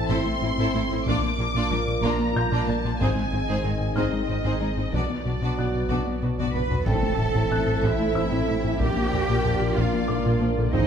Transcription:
Already playing: sub bass A1, analog synth pad E3 C4 A4 E5, french horn section C4 E4, felt piano E6
0.09 double bass section A1, analog synth bass A2, cello section A2, viola section C4 E4, violin section A4 C5 C6, taiko
0.26 analog synth bass A3
0.42 double bass section A1, analog synth bass A2, cello section A2, viola section C4 E4, violin section C4 E4
0.58 analog synth bass A2, cello section A2, viola section C4 E4, violin section A4 C5
0.74 double bass section A1, cello section A2, analog synth bass A3, viola section C4 E4, violin section E4 A4
0.90 analog synth bass A2, cello section A2, viola section C4 E4, violin section C4 E4
1.05 sub bass A#1, double bass section A#1, analog synth bass A#2, cello section A#2, analog synth pad F3 A#3 A#4 D5, french horn section A#3 F4, viola section A#3 D4, violin section F4 D5 D6, taiko
1.23 analog synth bass A#3
1.38 double bass section A#1, analog synth bass A#2, cello section A#2, violin section A#3 F4, viola section A#3 D4
1.55 analog synth bass A#2, cello section A#2, viola section A#3 D4, violin section F4 D5
1.70 double bass section A#1, cello section A#2, analog synth bass A#2, viola section A#3 D4, violin section D4 A#4
1.87 analog synth bass A#2
2.02 double bass section A#1, cello section A#2, analog synth bass A#2, viola section A#3 D4, violin section F4 D5 A#5, taiko
2.19 analog synth bass A#3
2.35 double bass section A#1, cello section A#2, analog synth bass A#2, violin section A#3 F4, viola section A#3 D4, felt piano F5 G6
2.51 cello section A#2, analog synth bass A#2, viola section A#3 D4, violin section F4 D5
2.67 double bass section A#1, cello section A#2, analog synth bass A#3, viola section A#3 D4, violin section D4 A#4 A5
2.83 cello section A#2, analog synth bass A#2, viola section A#3 D4, violin section A#3 F4
2.99 double bass section G#1, sub bass G#1, cello section G#2, analog synth bass G#2, analog synth pad D#3 C4 G#4 D#5, french horn section C4 D#4, viola section C4 D#4, violin section G#4 C5 G#5, taiko
3.16 analog synth bass G#3
3.31 double bass section G#1, cello section G#2, analog synth bass G#2, violin section C4 D#4, viola section C4 D#4
3.48 cello section G#2, analog synth bass G#2, viola section C4 D#4, violin section G#4 C5
3.64 double bass section G#1, cello section G#2, analog synth bass G#2, viola section C4 D#4, violin section D#4 G#4
3.80 analog synth bass G#2
3.96 double bass section G#1, cello section G#2, analog synth bass G#2, viola section C4 D#4, violin section G#4 C5 D#5, felt piano F6, taiko
4.13 analog synth bass G#3
4.28 double bass section G#1, cello section G#2, analog synth bass G#2, violin section C4 D#4, viola section C4 D#4
4.44 analog synth bass G#2, cello section G#2, viola section C4 D#4, violin section G#4 C5
4.61 double bass section G#1, cello section G#2, analog synth bass G#3, viola section C4 D#4, violin section D#4 G#4
4.77 analog synth bass G#2, cello section G#2, viola section C4 D#4, violin section C4 D#4
4.93 double bass section B1, sub bass B1, analog synth bass B2, cello section B2, analog synth pad F#3 B3 F#4 D5, french horn section B3 F#4, viola section B3 D4, violin section F#4 D5, taiko
5.09 analog synth bass B3
5.25 double bass section B1, analog synth bass B2, cello section B2, violin section B3 F#4, viola section B3 D4
5.42 analog synth bass B2, cello section B2, viola section B3 D4, violin section F#4 D5
5.57 double bass section B1, cello section B2, analog synth bass B2, viola section B3 D4, violin section D4 B4, felt piano F#5 F#6
5.75 analog synth bass B2
5.89 double bass section B1, cello section B2, analog synth bass B2, viola section B3 D4, violin section F#4 D5, taiko
6.07 analog synth bass B3
6.22 double bass section B1, analog synth bass B2, cello section B2, violin section B3 F#4, viola section B3 D4
6.38 analog synth bass B2, cello section B2, viola section B3 D4, violin section F#4 D5, taiko mid
6.54 double bass section B1, cello section B2 B4, analog synth bass B3, viola section B3 D4, violin section D4 B4 B5, taiko low-mid
6.70 analog synth bass B2, cello section B2, viola section B3 D4, violin section B3 F#4, taiko low
6.86 double bass section A1, sub bass A1, analog synth bass A2, trombone section E3 A3, analog synth pad E3 C4 A4 E5, french horn section C4 E4, viola section C4 A4, cello section A4, violin section E5 A5, felt piano G5, taiko, impact
7.02 analog synth bass A3
7.18 double bass section A1, analog synth bass A2, viola section E3
7.34 double bass section A1, analog synth bass A2, viola section C4
7.50 double bass section A1, analog synth bass A2, viola section A3, felt piano A5 F#6
7.67 analog synth bass A2
7.83 double bass section A1, analog synth bass A2, viola section C4, cello section E4, violin section E5, taiko
8.00 analog synth bass A3
8.15 double bass section A1, analog synth bass A2, viola section E3, felt piano C5 E6
8.31 double bass section A1, analog synth bass A2, viola section C4
8.47 double bass section A1, viola section A3, analog synth bass A3
8.63 double bass section A1, analog synth bass A2, viola section E3
8.79 double bass section A#1, sub bass A#1, analog synth bass A#2, trombone section F3 A#3, analog synth pad F3 A#3 A#4 D5, french horn section A#3 D4, viola section A#3 F4, cello section G4, violin section D5 G5, taiko
8.97 analog synth bass A#3
9.12 double bass section A#1, analog synth bass A#2, viola section D3, taiko low
9.28 double bass section A#1, analog synth bass A#2, viola section A#3
9.44 double bass section A#1, analog synth bass A#2, viola section F3, taiko low
9.61 analog synth bass A#2
9.77 double bass section A#1, analog synth bass A#2, viola section A#3, cello section F4, violin section F5, taiko
9.94 analog synth bass A#3
10.08 double bass section A#1, analog synth bass A#2, viola section D3, felt piano F5 D6
10.25 double bass section A#1, analog synth bass A#2, viola section A#3
10.40 double bass section A#1, viola section F3, analog synth bass A#3
10.57 double bass section A#1, analog synth bass A#2, viola section D3, taiko low
10.72 double bass section G#1, sub bass G#1, analog synth bass G#2, analog synth pad D#3 C4 G#4 D#5, trombone section D#3 G#3, viola section C4 G#4, french horn section C4 D#4, cello section D#4, violin section D#5, taiko

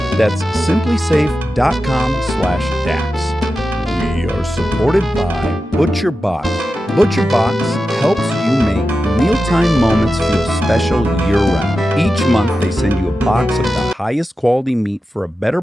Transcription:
0.00 upright piano F#3 F#4, trumpet C#5
0.12 fingered electric bass F#2, upright piano D#3 D#4, high conga, high timbale
0.26 trumpet B4, high conga
0.40 upright piano F#3 F#4, trumpet A4, high conga, high timbale
0.54 fingered electric bass E2, high conga, low timbale
0.69 upright piano E4 E5, high conga, high timbale
0.84 upright piano E3 E4, trumpet G#4, high conga
0.98 trumpet G#4, high conga
1.13 upright piano G#3 G#4, high conga, high timbale, low timbale
1.27 fingered electric bass B1, upright piano B3 B4, high conga, high timbale
1.41 high conga, high timbale
1.56 fingered electric bass B1, upright piano G#3 G#4, high conga
1.70 fingered electric bass A1, trumpet B4, high conga, high timbale, low timbale
1.85 upright piano A3 A4, trumpet C5
2.00 high conga, high timbale
2.14 upright piano E4 E5, high conga
2.28 upright piano G3 G4, trumpet A4, high conga, high timbale, low timbale
2.42 fingered electric bass C2, upright piano E3 E4, trumpet B4, high conga, high timbale
2.57 trumpet C5, high conga
2.72 upright piano G3 G4, high conga, high timbale
2.85 fingered electric bass D2, trumpet B4, high conga, low timbale
2.99 upright piano F4 F5, high conga, high timbale
3.13 upright piano F3 F4, trumpet A4, high conga
3.29 high conga
3.41 upright piano A3 A4, trumpet A4, high conga, high timbale, low timbale
3.56 fingered electric bass A1, upright piano C4 C5, trumpet G4, high conga, high timbale
3.72 high conga, high timbale
3.86 upright piano A3 A4, trumpet F4, high conga
4.00 fingered electric bass E1, high conga, high timbale, low timbale
4.14 upright piano B3 B4, high conga
4.28 trumpet E4, high conga, high timbale
4.43 upright piano E4 E5, high conga
4.57 upright piano G#3 G#4, trumpet B4, high conga, high timbale, low timbale
4.71 fingered electric bass B1, upright piano E3 E4, high conga, high timbale
4.86 trumpet A4, high conga
5.00 upright piano G#3 G#4, trumpet G#4, high conga, high timbale
5.14 fingered electric bass F1, trumpet G#4, high conga, low timbale
5.29 upright piano F4 F5, high conga, high timbale
5.33 trumpet G4
5.43 fingered electric bass F2, upright piano D4 F4 A4, high conga, high timbale
5.73 fingered electric bass F2, upright piano D4 F4 A4, high conga, high timbale
5.87 fingered electric bass F2, upright piano D4 F4 A4, high conga, high timbale
6.44 fingered electric bass F2, upright piano D4 F4 A4, trumpet C5, high conga, high timbale
6.58 baritone saxophone E3, high conga, high timbale
6.74 upright piano G3 G4 B4, trumpet A4, high conga, high timbale
6.88 upright piano E3 E4 E5, trumpet G4, high conga
7.02 fingered electric bass G2, high conga, low conga, high timbale
7.17 baritone saxophone G3, upright piano G3 G4 B4, trumpet G4, high conga, low conga
7.30 upright piano G3 G4 B4, trumpet B4, high conga, high timbale
7.46 fingered electric bass A2, high conga
7.59 baritone saxophone C3, upright piano E3 E4 E5, high conga, high timbale
7.73 upright piano E3 E4 E5, trumpet C#5, high conga
7.88 baritone saxophone E3, upright piano G3 G4 A4, trumpet C#5, high conga, high timbale
8.02 high conga, high timbale
8.15 fingered electric bass A2, baritone saxophone C#3, upright piano E3 E4 E5, trumpet C#5
8.19 high conga
8.30 upright piano E3 E4 E5, trumpet E5, high conga, high timbale
8.47 upright piano G3 G4 A4, high conga
8.60 fingered electric bass D2, baritone saxophone C#3, high conga, high timbale
8.75 baritone saxophone E3, upright piano F3 F4 F5, high conga
8.89 baritone saxophone D3, high conga, high timbale
9.04 upright piano A3 A4 C5, trumpet D5, high conga, high timbale
9.19 upright piano F3 F4 F5, trumpet C5, high conga
9.32 fingered electric bass A1, trumpet C5, high conga, low conga, high timbale
9.47 baritone saxophone F3, upright piano A3 A4 C5, high conga
9.61 upright piano A3 A4 C5, trumpet D5, high conga, high timbale
9.75 fingered electric bass E1, high conga, low timbale
9.90 baritone saxophone C3, upright piano E3 E4 E5, high conga, high timbale
10.05 upright piano E3 E4 E5, trumpet E5, high conga
10.19 baritone saxophone E3, upright piano G#3 G#4 B4, trumpet E5, high conga, high timbale
10.33 high conga, high timbale
10.47 fingered electric bass E2, baritone saxophone D3, upright piano E3 E4 E5, trumpet E5, high conga
10.62 upright piano E3 E4 E5, trumpet G#5, high conga, high timbale
10.76 upright piano G#3 G#4 B4, high conga, high timbale
10.91 fingered electric bass C2, baritone saxophone D3, low conga
11.05 baritone saxophone E3, upright piano E3 E4 E5, low conga, low timbale
11.19 baritone saxophone E3, high conga, high timbale
11.33 upright piano G3 G4 B4, trumpet G5, high conga, high timbale
11.47 upright piano E3 E4 E5, high conga
11.62 fingered electric bass G2, trumpet F5, high conga, low conga, high timbale
11.76 upright piano G3 G4 B4, baritone saxophone G3, trumpet E5, high conga
11.91 upright piano G3 G4 B4, high conga, high timbale
12.05 fingered electric bass F2, trumpet D5, high conga
12.18 baritone saxophone C3, upright piano F3 F4 F5, trumpet C5, high conga, high timbale
12.34 upright piano F3 F4 F5, high conga
12.48 baritone saxophone D3, upright piano A3 A4 C5, high conga, high timbale
12.62 high conga, high timbale
12.77 fingered electric bass C2, baritone saxophone C3, upright piano F3 F4 F5, high conga
12.91 upright piano F3 F4 F5, high conga, high timbale
13.06 fingered electric bass C2, upright piano A3 A4 C5, high conga
13.20 fingered electric bass B1, baritone saxophone C3, high conga, high timbale, low timbale
13.35 baritone saxophone E3, upright piano F#3 F#4 F#5, high conga
13.49 baritone saxophone D#3, high conga, high timbale
13.64 upright piano A3 A4 B4, trumpet B4, high conga, high timbale
13.78 upright piano F#3 F#4 F#5, high conga

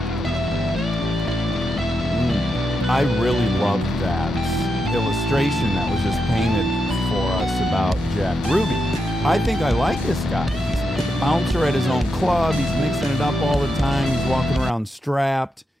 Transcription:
Already playing: fingered electric bass E1, steel-string acoustic guitar E2, distorted electric guitar E3 G3 B3 E4
0.24 fingered electric bass E1, distorted electric guitar E3 G3 B3 E4, lead electric guitar E5
0.50 fingered electric bass G1, distorted electric guitar G3 B3 E4
0.75 fingered electric bass A1, distorted electric guitar A2 E3 A3 C#4 E4, lead electric guitar D5
1.02 fingered electric bass A1, steel-string acoustic guitar G3
1.26 fingered electric bass A1, distorted electric guitar A2 E3 A3 C#4 E4, lead electric guitar D5
1.51 fingered electric bass E1, steel-string acoustic guitar E2, distorted electric guitar E3 G3 B3 E4
1.77 fingered electric bass E1, steel-string acoustic guitar E2, distorted electric guitar E3 G3 B3 E4, lead electric guitar E5
2.04 fingered electric bass E1
2.28 fingered electric bass C2, distorted electric guitar E3 G3 B3 E4, lead electric guitar D5
2.54 fingered electric bass B1, distorted electric guitar B2 F#3 B3 D4
2.79 fingered electric bass B1, distorted electric guitar B2 F#3 B3 D4
2.84 lead electric guitar B4
3.06 fingered electric bass B1, steel-string acoustic guitar B3
3.31 fingered electric bass B1, distorted electric guitar B2 F#3 B3 D4, steel-string acoustic guitar F#4, lead electric guitar D5
3.56 fingered electric bass F#2, distorted electric guitar F#3 B3 D4
3.81 fingered electric bass E1, steel-string acoustic guitar E2, distorted electric guitar E3 G3 B3
3.85 distorted electric guitar E4
4.09 fingered electric bass E1
4.33 fingered electric bass E1, distorted electric guitar E3 G3 B3 E4, lead electric guitar G5
4.59 fingered electric bass B1, distorted electric guitar G3 B3 E4
4.84 fingered electric bass A1, distorted electric guitar A2 E3 A3 C#4 E4
4.88 lead electric guitar A5
5.09 fingered electric bass A1, steel-string acoustic guitar G3
5.35 fingered electric bass D2, distorted electric guitar A2 E3 A3 C#4 E4
5.40 lead electric guitar A5
5.61 fingered electric bass E1, steel-string acoustic guitar E2, distorted electric guitar E3 G3 B3 E4
5.86 fingered electric bass E1, steel-string acoustic guitar E2, distorted electric guitar E3 G3 B3 E4, lead electric guitar G5
6.12 fingered electric bass E1
6.38 fingered electric bass E1, distorted electric guitar E3 G3 B3 E4, lead electric guitar A5
6.64 fingered electric bass B1, distorted electric guitar B2 F#3 B3 D4
6.89 fingered electric bass B1, distorted electric guitar B2 F#3 B3 D4, lead electric guitar B5
7.15 fingered electric bass B1, steel-string acoustic guitar B3
7.39 fingered electric bass B1, distorted electric guitar B2 F#3 B3 D4, steel-string acoustic guitar F#4, lead electric guitar F#5
7.66 fingered electric bass D#2, distorted electric guitar F#3 B3 D4
7.92 fingered electric bass E1, distorted electric guitar E3 G3 B3 E4, kick, open hi-hat
8.18 fingered electric bass E1
8.43 fingered electric bass E1, distorted electric guitar E3 G3 B3 E4, lead electric guitar A5, open hi-hat
8.68 fingered electric bass G1, distorted electric guitar G3 B3 E4
8.93 fingered electric bass A1, distorted electric guitar A2 E3 A3 C#4 E4, snare, open hi-hat
8.98 lead electric guitar G5
9.21 fingered electric bass A1, steel-string acoustic guitar G3
9.44 fingered electric bass D2, distorted electric guitar A2 E3 A3 C#4 E4, kick, open hi-hat
9.49 lead electric guitar G5
9.69 fingered electric bass E1, steel-string acoustic guitar E2, distorted electric guitar E3 G3 B3 E4, kick
9.94 steel-string acoustic guitar E2, distorted electric guitar E3 G3 B3 E4, open hi-hat
9.98 fingered electric bass E1
10.24 fingered electric bass E1
10.46 fingered electric bass A#1, distorted electric guitar E3 G3 B3 E4, lead electric guitar E5, kick, open hi-hat
10.73 fingered electric bass B1, distorted electric guitar B2 F#3 B3 D4, kick
10.96 distorted electric guitar B2 F#3, lead electric guitar D5, snare, open hi-hat
11.01 fingered electric bass B1, distorted electric guitar B3 D4
11.24 fingered electric bass B1, steel-string acoustic guitar B3
11.47 fingered electric bass B1, distorted electric guitar B2 F#3, steel-string acoustic guitar F#4, lead electric guitar D5, kick
11.51 distorted electric guitar B3 D4, open hi-hat
11.75 fingered electric bass F#2, distorted electric guitar F#3 B3 D4
12.00 fingered electric bass E1, steel-string acoustic guitar E2, distorted electric guitar E3 G3 B3 E4, kick, open hi-hat
12.27 fingered electric bass E1
12.51 fingered electric bass E1, distorted electric guitar E3 G3 B3 E4, lead electric guitar E5, open hi-hat
12.76 fingered electric bass B1, distorted electric guitar G3 B3 E4
13.00 fingered electric bass A1, distorted electric guitar A2 E3 A3 C#4 E4, lead electric guitar D5, snare, open hi-hat
13.04 steel-string acoustic guitar A2
13.26 fingered electric bass A1, steel-string acoustic guitar G3
13.52 fingered electric bass D#2, distorted electric guitar A2 E3 A3 C#4 E4, lead electric guitar D5, kick, open hi-hat
13.78 fingered electric bass E1, steel-string acoustic guitar E2, distorted electric guitar E3 G3 B3 E4, kick
14.03 fingered electric bass E1, steel-string acoustic guitar E2, distorted electric guitar E3 G3 B3 E4, lead electric guitar E5, open hi-hat
14.29 fingered electric bass E1
14.54 fingered electric bass C2, distorted electric guitar E3 G3 B3 E4, kick, open hi-hat

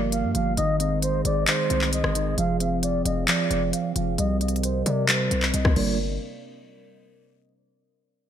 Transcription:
Already playing: 808-style bass G1, clean electric guitar F3 A#3, analog synth pad G3 G4 A#4 F5
0.12 flute F5, closed hi-hat
0.24 808-style bass G2
0.35 808-style bass G1, clean electric guitar F3, flute F5, closed hi-hat
0.57 808-style bass G#1, clean electric guitar D#3, analog synth pad G#3 G#4 C5 D#5, flute D#5, closed hi-hat
0.80 clean electric guitar C4, flute D#5, closed hi-hat
1.02 flute C5, closed hi-hat
1.25 808-style bass G#1, flute D5, closed hi-hat
1.47 clean electric guitar D#3, flute C5, clap, closed hi-hat
1.70 808-style bass C2, clean electric guitar C4, closed hi-hat
1.81 clap
1.93 flute D#5, closed hi-hat
2.04 808-style bass G#1, cross-stick
2.15 clean electric guitar D#3, closed hi-hat
2.38 808-style bass F1, analog synth pad F3 C4 F5, clean electric guitar F3, flute F5, closed hi-hat
2.60 clean electric guitar C4, flute F5, closed hi-hat
2.83 flute D5, closed hi-hat
3.05 808-style bass F1, flute D#5, closed hi-hat
3.28 clean electric guitar F3, flute D5, clap, closed hi-hat
3.51 808-style bass F1, clean electric guitar C4, closed hi-hat
3.73 flute F5, closed hi-hat
3.96 808-style bass F1, clean electric guitar F3, flute F5, closed hi-hat
4.18 808-style bass C2, analog synth pad C3 A#4 D#5, clean electric guitar G3, flute D#5, closed hi-hat
4.41 clean electric guitar C4, flute D#5, closed hi-hat
4.48 closed hi-hat
4.56 closed hi-hat
4.63 flute C5, closed hi-hat
4.86 808-style bass C3, flute D5, closed hi-hat
5.08 clean electric guitar G3, flute C5, clap, closed hi-hat
5.31 808-style bass C2, clean electric guitar C4, closed hi-hat
5.42 clap
5.54 808-style bass C2, flute D#5, closed hi-hat
5.65 kick, cross-stick
5.76 808-style bass G1, clean electric guitar G3 A#3 D4 F4, analog synth pad G3 D4 A#4 F5, flute D5, crash

